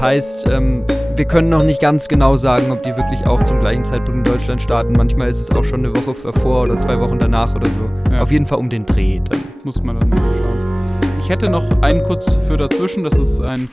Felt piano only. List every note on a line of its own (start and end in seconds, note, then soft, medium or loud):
0.00 2.92 A3 medium
0.00 2.94 G#4 medium
0.00 2.96 B4 medium
0.00 2.55 C#5 medium
2.56 2.82 C#5 medium
2.85 2.98 E5 medium
2.99 3.38 G#5 medium
3.36 6.30 G#3 medium
3.40 6.34 A#4 medium
3.40 6.33 G5 medium
3.48 6.36 C5 medium
6.33 6.77 G#3 soft
6.33 6.78 G4 soft
6.37 6.79 A#4 soft
6.37 6.80 C5 medium
6.73 10.10 F#3 medium
6.73 10.12 F5 medium
6.81 10.14 G#4 medium
6.81 6.90 A4 medium
6.91 10.19 A#4 medium
10.12 13.49 F#3 medium
10.12 13.49 F4 medium
10.19 13.49 G#4 medium
10.23 13.49 A#4 medium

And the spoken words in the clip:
heißt, ähm, wir können noch nicht ganz genau sagen, ob die wirklich auch zum gleichen Zeitpunkt in Deutschland starten. Manchmal ist es auch schon eine Woche davor oder zwei Wochen danach oder so. Ja. Auf jeden Fall um den Dreh dann. Muss man dann eben schauen. Ich hätte noch einen kurz für dazwischen, das ist ein